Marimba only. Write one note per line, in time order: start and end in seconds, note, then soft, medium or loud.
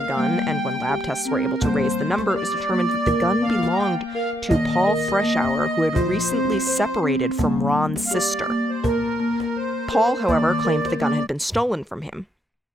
0.00 0.14 D#3 medium
0.00 0.17 A#4 medium
0.17 1.59 G3 medium
0.17 0.89 A#3 medium
0.89 1.25 G4 medium
1.25 1.62 C4 medium
1.62 3.04 G3 medium
1.62 2.34 A#3 medium
2.34 2.70 G4 medium
2.70 3.05 A#3 medium
3.06 3.41 A#3 medium
3.06 3.43 A#4 medium
3.42 4.15 A#3 medium
4.15 4.51 A#4 medium
4.50 5.92 D#3 medium
4.50 4.87 A#3 medium
4.87 5.23 A#4 medium
5.23 5.95 A#3 medium
5.95 7.37 F3 medium
5.95 6.31 F4 medium
6.32 6.68 C4 medium
6.67 7.04 C5 medium
7.03 7.40 C4 medium
7.39 8.81 G3 medium
7.39 8.12 A#3 medium
8.11 8.48 G4 medium
8.47 8.82 A#3 medium
8.84 9.19 A#3 medium
8.84 9.20 A#4 medium
9.20 9.92 A#3 medium
9.92 10.29 A#4 medium
10.28 11.28 D#3 medium
10.28 10.65 A#3 medium
10.65 11.01 A#4 medium
11.01 11.28 A#3 medium